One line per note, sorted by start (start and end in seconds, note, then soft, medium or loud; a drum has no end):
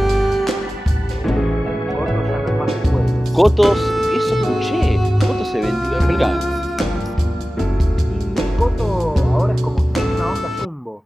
0.00 0.19 G1 loud
0.00 1.22 D3 medium
0.00 1.23 G3 medium
0.00 1.24 A3 medium
0.00 1.24 B3 medium
0.00 0.88 G4 loud
0.00 1.25 G4 medium
0.00 1.25 F#5 medium
0.00 1.25 A5 medium
0.00 1.25 B5 medium
0.09 closed hi-hat medium
0.31 muted upright bass stroke soft
0.31 closed hi-hat soft
0.48 snare loud
0.48 clap loud
0.48 closed hi-hat medium
0.69 muted upright bass stroke soft
0.69 closed hi-hat soft
0.86 1.19 A1 medium
0.86 kick medium
0.86 closed hi-hat medium
1.09 snare soft
1.09 closed hi-hat soft
1.24 2.80 E3 medium
1.24 2.81 G#3 medium
1.24 2.82 A3 medium
1.24 2.83 E5 medium
1.24 2.83 G#5 medium
1.24 2.83 C#6 medium
1.28 1.59 A1 loud
1.28 2.82 C#4 medium
1.28 1.36 F#4 medium
1.36 1.70 G#4 medium
1.66 1.87 B4 medium
1.66 1.87 E5 medium
1.66 muted upright bass stroke soft
1.88 2.04 C#2 medium
1.88 2.05 C#5 medium
1.88 2.05 F#5 medium
2.06 2.39 A1 loud
2.06 2.27 B4 medium
2.06 2.27 E5 medium
2.28 2.45 G#4 medium
2.28 2.45 C#5 medium
2.46 2.64 A1 loud
2.46 2.67 F#4 medium
2.46 2.66 B4 medium
2.68 3.05 E4 medium
2.68 3.05 A4 medium
2.68 snare loud
2.83 3.35 B1 medium
2.83 3.63 D3 medium
2.83 3.62 A3 medium
2.83 3.63 B3 medium
2.83 3.63 C#4 medium
2.83 3.64 F#4 medium
2.83 kick loud
2.83 closed hi-hat medium
3.07 closed hi-hat soft
3.26 closed hi-hat medium
3.46 kick medium
3.46 closed hi-hat soft
3.63 3.96 A1 medium
3.63 4.42 E3 medium
3.63 4.42 A3 medium
3.63 4.43 B3 medium
3.63 4.43 C#4 medium
3.63 4.44 G4 medium
3.63 4.45 A4 loud
3.63 snare loud
3.63 clap medium
3.63 closed hi-hat medium
3.84 closed hi-hat soft
4.03 muted upright bass stroke soft
4.03 closed hi-hat medium
4.25 4.45 B1 medium
4.25 snare soft
4.25 closed hi-hat soft
4.40 5.96 F#3 medium
4.40 5.97 G#3 medium
4.40 4.50 A#3 soft
4.40 5.22 F#4 medium
4.40 closed hi-hat medium
4.44 4.76 G#1 medium
4.44 5.98 D#4 medium
4.44 5.99 G#4 medium
4.49 6.01 C4 medium
4.64 closed hi-hat soft
4.82 5.01 G#1 medium
4.82 kick medium
4.82 closed hi-hat medium
5.05 5.19 G#2 medium
5.05 closed hi-hat soft
5.21 5.64 F#4 medium
5.21 snare loud
5.21 clap medium
5.21 closed hi-hat medium
5.45 closed hi-hat soft
5.62 6.01 C2 medium
5.62 7.20 F4 medium
5.62 snare soft
5.62 open hi-hat soft
5.84 closed hi-hat medium
5.99 6.65 C#2 medium
5.99 6.77 F3 medium
5.99 6.79 A3 medium
5.99 6.79 B3 medium
5.99 6.80 C#4 medium
5.99 6.80 G#4 medium
5.99 kick loud
5.99 closed hi-hat medium
6.23 closed hi-hat soft
6.41 closed hi-hat medium
6.63 closed hi-hat soft
6.78 6.98 G1 medium
6.78 7.58 F3 medium
6.78 7.58 G3 medium
6.78 7.58 A#3 medium
6.78 7.59 D4 medium
6.78 7.59 G4 medium
6.78 snare loud
6.78 clap medium
6.78 closed hi-hat medium
7.00 muted upright bass stroke soft
7.00 closed hi-hat soft
7.18 7.51 G1 medium
7.18 kick medium
7.18 closed hi-hat medium
7.40 closed hi-hat soft
7.57 7.91 F#1 medium
7.57 8.34 F#3 medium
7.57 8.37 A3 medium
7.57 8.37 C#4 medium
7.57 8.37 E4 medium
7.57 8.37 A4 medium
7.57 closed hi-hat medium
7.80 kick medium
7.80 closed hi-hat soft
7.98 8.30 A1 medium
7.98 kick medium
7.98 closed hi-hat medium
8.20 closed hi-hat soft
8.36 8.70 F#1 medium
8.36 9.13 F#3 medium
8.36 9.16 A#3 medium
8.36 9.16 D4 medium
8.36 9.17 E4 medium
8.36 9.17 A4 medium
8.36 snare loud
8.36 clap medium
8.36 closed hi-hat medium
8.59 kick medium
8.59 closed hi-hat soft
8.78 9.10 A1 medium
8.78 snare soft
8.78 open hi-hat soft
9.00 closed hi-hat soft
9.15 9.66 B1 loud
9.15 9.94 F#3 medium
9.15 9.93 B3 medium
9.15 9.94 C#4 medium
9.15 9.96 D4 medium
9.15 9.24 G#4 medium
9.15 kick loud
9.15 closed hi-hat medium
9.24 9.95 A4 medium
9.39 closed hi-hat soft
9.57 closed hi-hat medium
9.78 kick medium
9.78 closed hi-hat soft
9.94 10.28 A1 medium
9.94 10.65 G3 medium
9.94 10.65 B3 medium
9.94 10.65 C#4 medium
9.94 10.65 E4 medium
9.94 10.65 A4 medium
9.94 snare loud
9.94 clap medium
9.94 closed hi-hat medium
9.98 10.65 A4 loud
10.17 closed hi-hat soft
10.35 muted upright bass stroke soft
10.35 closed hi-hat medium
10.57 10.65 B1 medium
10.57 snare soft
10.57 closed hi-hat soft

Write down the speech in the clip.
Eh, Coto ya no es más del pueblo. Cotos, eso escuché. Coto se vendió. Explícame. Y Coto ahora es como una onda jumbo.